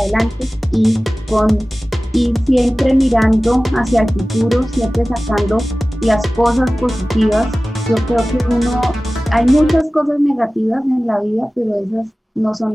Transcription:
Already playing: ambient pad D4
0.09 analog synth bass A1, closed hi-hat
0.20 kick, snare, closed hi-hat
0.31 analog synth bass A1, closed hi-hat
0.41 analog synth bass A1, open hi-hat
0.52 analog synth bass A1, closed hi-hat
0.63 kick, closed hi-hat
0.74 analog synth bass A2, closed hi-hat
0.85 analog synth bass A2, open hi-hat
0.95 analog synth bass A2, closed hi-hat
1.06 kick, snare, closed hi-hat
1.17 analog synth bass A1, closed hi-hat
1.28 analog synth bass A1, open hi-hat
1.39 analog synth bass A1, closed hi-hat
1.49 kick, closed hi-hat
1.60 analog synth bass A1, closed hi-hat
1.71 analog synth bass A1, open hi-hat
1.82 analog synth bass A1, closed hi-hat
1.92 kick, snare, closed hi-hat
2.03 analog synth bass C2, closed hi-hat
2.14 analog synth bass C2, open hi-hat
2.25 analog synth bass C2, closed hi-hat
2.36 kick, closed hi-hat
2.46 analog synth bass A1, closed hi-hat
2.57 analog synth bass A1, open hi-hat
2.68 analog synth bass A1, closed hi-hat
2.79 kick, snare, closed hi-hat
2.90 analog synth bass A1, closed hi-hat
3.00 analog synth bass A1, open hi-hat
3.11 analog synth bass A1, closed hi-hat
3.22 kick, closed hi-hat
3.33 analog synth bass A1, closed hi-hat
3.44 analog synth bass A1, open hi-hat
3.54 analog synth bass A1, closed hi-hat
3.65 kick, snare, closed hi-hat
3.76 analog synth bass A1, closed hi-hat
3.87 analog synth bass A1, open hi-hat
3.98 analog synth bass A1, closed hi-hat
4.08 kick, closed hi-hat
4.19 analog synth bass A2, closed hi-hat
4.30 analog synth bass A2, open hi-hat
4.41 analog synth bass A2, closed hi-hat
4.51 kick, snare, closed hi-hat
4.62 analog synth bass A1, closed hi-hat
4.73 analog synth bass A1, open hi-hat
4.84 analog synth bass A1, closed hi-hat
4.95 kick, closed hi-hat
5.05 analog synth bass A1, closed hi-hat
5.16 analog synth bass A1, open hi-hat
5.27 analog synth bass A1, closed hi-hat
5.38 kick, snare, closed hi-hat
5.49 analog synth bass C2, closed hi-hat
5.59 analog synth bass C2, open hi-hat
5.70 analog synth bass C2, closed hi-hat
5.81 kick, closed hi-hat
5.92 analog synth bass A1, closed hi-hat
6.03 analog synth bass A1, open hi-hat
6.13 analog synth bass A1, closed hi-hat
6.24 kick, snare, closed hi-hat
6.35 analog synth bass A1, closed hi-hat
6.46 analog synth bass A1, open hi-hat
6.56 analog synth bass A1, closed hi-hat
6.67 acid bass A3, supersaw synth E4, kick, closed hi-hat
6.78 analog synth bass A1, acid bass G3, supersaw synth A3, closed hi-hat
6.89 analog synth bass A1, supersaw synth A3, acid bass A3, open hi-hat
7.00 analog synth bass A1, closed hi-hat
7.10 supersaw synth A3, acid bass A3, kick, snare, closed hi-hat
7.21 analog synth bass A1, supersaw synth A3, acid bass A3, closed hi-hat
7.32 analog synth bass A1, supersaw synth F4, open hi-hat
7.43 analog synth bass A1, acid bass A3, supersaw synth A3, closed hi-hat
7.54 acid bass A#3, supersaw synth E4, kick, closed hi-hat
7.64 analog synth bass A2, supersaw synth A3, closed hi-hat
7.75 analog synth bass A2, acid bass A3, supersaw synth A3, open hi-hat
7.86 analog synth bass A2, supersaw synth A4, closed hi-hat
7.97 supersaw synth A3, acid bass C4, kick, snare, closed hi-hat
8.08 analog synth bass A1, supersaw synth A3, acid bass E4, closed hi-hat
8.18 analog synth bass A1, supersaw synth A4, open hi-hat
8.29 analog synth bass A1, acid bass G3, supersaw synth A3, closed hi-hat
8.40 acid bass A3, supersaw synth A3, kick, closed hi-hat
8.51 analog synth bass A1, acid bass G3, supersaw synth E4, closed hi-hat
8.61 analog synth bass A1, acid bass A3, supersaw synth A3, open hi-hat
8.72 analog synth bass A1, supersaw synth A3, closed hi-hat
8.83 acid bass A3, supersaw synth D4, kick, snare, closed hi-hat
8.94 analog synth bass C2, acid bass A3, supersaw synth A3, closed hi-hat
9.05 analog synth bass C2, supersaw synth A3, open hi-hat
9.15 analog synth bass C2, acid bass A3, supersaw synth E4, closed hi-hat
9.26 supersaw synth A3, acid bass A#3, kick, closed hi-hat
9.37 analog synth bass A1, supersaw synth A3, closed hi-hat
9.48 analog synth bass A1, acid bass A3, supersaw synth C4, open hi-hat
9.59 analog synth bass A1, closed hi-hat
9.69 acid bass C4, kick, snare, closed hi-hat

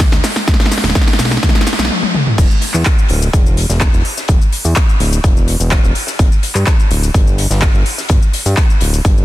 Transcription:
0.00 kick, snare, closed hi-hat, open hi-hat, cabasa
0.12 analog synth bass D2, snare, closed hi-hat, cabasa
0.23 snare, closed hi-hat, open hi-hat, cabasa
0.36 snare, cabasa
0.48 analog synth bass D2, kick, snare, closed hi-hat, cabasa
0.54 snare
0.60 snare, closed hi-hat, cabasa
0.66 snare
0.71 snare, open hi-hat, cabasa
0.78 snare
0.84 analog synth bass D1, snare, closed hi-hat, cabasa
0.90 snare
0.95 kick, snare, closed hi-hat, cabasa
1.01 snare
1.08 snare, open hi-hat, cabasa
1.13 snare
1.19 analog synth bass B1, snare, closed hi-hat, open hi-hat, cabasa
1.25 snare
1.31 snare, cabasa
1.37 snare
1.43 analog synth bass D2, kick, snare, closed hi-hat, cabasa
1.49 snare
1.55 snare, cabasa
1.61 snare
1.67 snare, closed hi-hat, open hi-hat, cabasa
1.73 snare
1.79 analog synth bass B1, snare, cabasa
1.85 snare
1.91 high tom
2.03 high tom
2.14 mid tom
2.27 mid tom
2.38 analog synth bass E1, kick, closed hi-hat, crash, cabasa
2.51 cabasa
2.61 closed hi-hat, open hi-hat
2.74 analog synth bass E2, clap, cabasa
2.85 kick, snare, clap, closed hi-hat, cabasa
2.98 cabasa
3.09 analog synth bass D1, closed hi-hat, open hi-hat
3.22 cabasa
3.33 analog synth bass E1, kick, closed hi-hat, cabasa
3.46 cabasa
3.57 closed hi-hat, open hi-hat
3.70 analog synth bass E1, snare, cabasa
3.80 kick, snare, clap, open hi-hat, cabasa
3.93 analog synth bass E1, cabasa
4.05 closed hi-hat, open hi-hat
4.18 snare, cabasa
4.28 analog synth bass E1, kick, closed hi-hat, cabasa
4.41 cabasa
4.52 closed hi-hat, open hi-hat
4.64 analog synth bass E2, closed hi-hat, cabasa
4.76 kick, snare, clap, closed hi-hat, cabasa
4.89 cabasa
5.00 analog synth bass D1, closed hi-hat, open hi-hat
5.13 cabasa
5.24 analog synth bass E1, kick, closed hi-hat, cabasa
5.37 cabasa
5.48 closed hi-hat, open hi-hat
5.60 analog synth bass E1, cabasa
5.71 kick, snare, clap, closed hi-hat, cabasa
5.84 analog synth bass E1, cabasa
5.95 closed hi-hat, open hi-hat
6.07 snare, cabasa
6.19 analog synth bass G1, kick, closed hi-hat, cabasa
6.32 cabasa
6.43 closed hi-hat, open hi-hat
6.55 analog synth bass G2, clap, cabasa
6.67 kick, snare, clap, closed hi-hat, cabasa
6.80 cabasa
6.90 analog synth bass D1, closed hi-hat, open hi-hat
7.03 cabasa
7.14 analog synth bass G1, kick, closed hi-hat, cabasa
7.27 cabasa
7.38 closed hi-hat, open hi-hat
7.50 analog synth bass G1, snare, cabasa
7.62 kick, snare, clap, open hi-hat, cabasa
7.74 analog synth bass G1, cabasa
7.86 closed hi-hat, open hi-hat
7.98 snare, cabasa
8.09 analog synth bass G1, kick, closed hi-hat, cabasa
8.22 cabasa
8.33 closed hi-hat, open hi-hat
8.46 analog synth bass G2, closed hi-hat, cabasa
8.57 kick, snare, clap, closed hi-hat, cabasa
8.70 cabasa
8.80 analog synth bass D1, closed hi-hat, open hi-hat
8.94 cabasa
9.05 analog synth bass G1, kick, closed hi-hat, cabasa
9.18 cabasa

